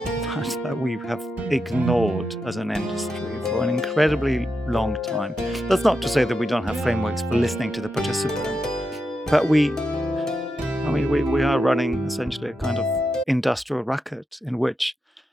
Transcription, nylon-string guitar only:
0.07 0.70 A#3 medium
0.40 0.70 F4 soft
0.72 1.03 A#3 medium
1.04 1.37 F4 medium
1.39 1.71 A#3 medium
1.73 2.06 F4 medium
2.08 2.41 A#3 medium
2.42 2.75 F4 soft
2.76 3.40 F3 medium
3.42 3.95 F4 soft
3.42 3.95 G#4 soft
3.42 3.95 C5 medium
4.09 4.71 C3 medium
4.73 5.25 F4 medium
4.73 5.25 G#4 soft
4.73 5.25 C5 medium
5.37 6.01 A#3 medium
6.03 6.55 F4 medium
6.03 6.55 A#4 soft
6.03 6.55 C#5 medium
6.68 7.30 F3 medium
7.31 7.83 F4 medium
7.31 7.84 A#4 medium
7.31 7.84 C#5 medium
7.98 8.60 G3 medium
8.63 9.14 F4 medium
8.63 9.14 G4 medium
8.63 9.15 B4 medium
9.26 9.90 D3 medium
9.93 10.46 F3 medium
9.93 10.46 G4 soft
9.93 10.46 B4 medium
10.59 11.24 C3 medium
11.26 11.80 C4 soft
11.26 11.80 E4 soft
11.26 11.80 G4 medium
11.93 12.60 G3 medium
12.61 13.16 C4 soft
12.61 13.16 E4 soft
12.61 13.17 G4 soft

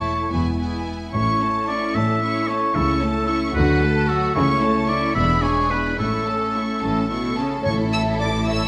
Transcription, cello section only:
0.00 0.19 E2 medium
0.31 1.02 E2 soft
1.13 1.83 A2 medium
1.96 2.64 A2 medium
2.75 3.44 C#3 medium
3.56 4.24 D3 medium
4.36 5.04 C#3 medium
5.17 5.87 E2 medium
5.99 6.70 A2 medium
6.82 7.08 A2 soft
7.10 7.37 B2 soft
7.38 7.66 C#3 soft
7.65 8.68 A2 medium

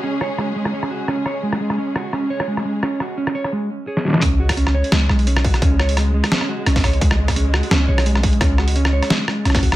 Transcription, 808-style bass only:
4.22 4.83 C#2 loud
4.92 5.08 C#2 loud
5.10 5.53 B1 loud
5.62 6.22 C#2 loud
6.67 6.83 B1 loud
6.84 7.00 C#2 medium
7.01 7.62 C#2 loud
7.71 7.87 C#2 loud
7.89 8.32 B1 loud
8.41 9.01 C#2 loud
9.45 9.62 B1 loud
9.63 9.75 C#2 medium

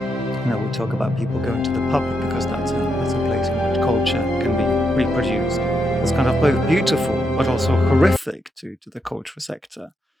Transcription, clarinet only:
0.00 0.92 E4 medium
1.29 2.50 C4 medium
2.49 2.91 G#4 medium
2.89 4.06 G4 loud
4.07 4.47 F4 medium
4.46 5.04 G4 medium
5.04 5.26 E4 medium
5.25 6.02 F4 loud
6.02 6.43 E4 loud
6.41 6.62 C4 medium
6.61 6.81 C#4 medium
6.79 7.41 C4 medium
7.40 7.60 C#4 medium
7.58 8.16 C4 loud

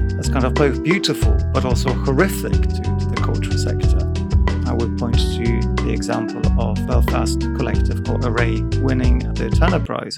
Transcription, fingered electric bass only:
0.00 0.18 F#2 medium
0.25 0.77 C#2 medium
1.22 1.62 E1 loud
1.72 2.49 B1 medium
2.53 2.79 E2 loud
2.85 3.12 F#1 medium
3.19 3.45 G1 medium
3.51 3.77 F#1 loud
3.83 4.22 E1 loud
4.33 5.15 E1 medium
5.13 5.39 E2 loud
5.46 5.98 B1 loud
6.44 6.83 F#1 loud
6.93 7.70 C#2 loud
7.74 8.00 F#2 loud
8.06 8.32 G1 medium
8.39 8.65 A#1 medium
8.72 8.97 G1 loud
9.04 9.43 A1 loud
9.53 9.86 A1 medium

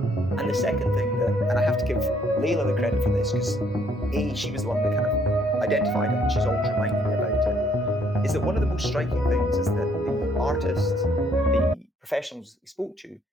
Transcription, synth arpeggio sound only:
0.03 0.12 A#2 medium
0.17 0.30 F#2 loud
0.31 0.43 G#2 medium
0.44 0.53 G#2 medium
0.58 0.71 B2 medium
0.72 0.85 C#2 medium
0.86 0.95 G#2 loud
1.13 1.22 B2 medium
1.27 1.36 G#2 medium
1.41 1.53 G#2 medium
1.54 1.63 G#2 loud
1.68 1.81 B2 medium
1.82 1.95 C#2 medium
1.96 2.05 G#2 loud
2.23 2.32 B2 medium
2.37 2.46 G#2 medium
2.51 2.63 G#2 medium
2.65 2.74 G#2 loud
2.78 2.91 B2 medium
2.92 3.05 C#2 medium
3.06 3.15 G#2 medium
3.33 3.42 B2 medium
3.47 3.56 G#2 medium
3.61 3.74 G#2 medium
3.75 3.84 G#2 medium
3.88 4.02 B2 medium
4.02 4.15 C#2 medium
4.16 4.25 G#2 medium
4.44 4.53 B2 medium
4.57 4.66 G#2 medium
4.71 4.84 G#2 medium
4.85 4.94 G#2 loud
4.99 5.12 B2 medium
5.12 5.25 C#2 medium
5.26 5.35 G#2 loud
5.54 5.63 B2 medium
5.67 5.76 G#2 medium
5.81 5.94 G#2 medium
5.95 6.04 G#2 loud
6.09 6.22 B2 medium
6.23 6.36 C#2 medium
6.36 6.45 G#2 loud
6.64 6.73 B2 medium
6.77 6.86 G#2 medium
6.91 7.04 G#2 medium
7.05 7.14 G#2 loud
7.19 7.32 B2 medium
7.32 7.46 C#2 medium
7.46 7.55 G#2 loud
7.74 7.83 B2 medium
7.88 7.97 G#2 medium
8.02 8.14 G#2 medium
8.15 8.24 G#2 loud
8.29 8.38 D#2 medium
8.43 8.48 D#2 loud
8.57 8.65 C#2 medium
8.84 8.93 B2 medium
8.98 9.07 B2 medium
9.12 9.24 C#2 medium
9.25 9.34 C#2 loud
9.39 9.52 E2 medium
9.53 9.66 F#2 medium
9.67 9.72 G#2 loud
9.94 10.03 E2 medium
10.08 10.17 C#3 medium
10.22 10.34 C#2 medium
10.36 10.44 C#2 loud
10.49 10.62 E2 medium
10.63 10.76 F#2 medium
10.77 10.82 G#2 loud
11.04 11.13 E2 medium
11.18 11.27 C#3 medium
11.32 11.44 C#2 medium
11.46 11.54 C#2 loud
11.59 11.72 E2 medium

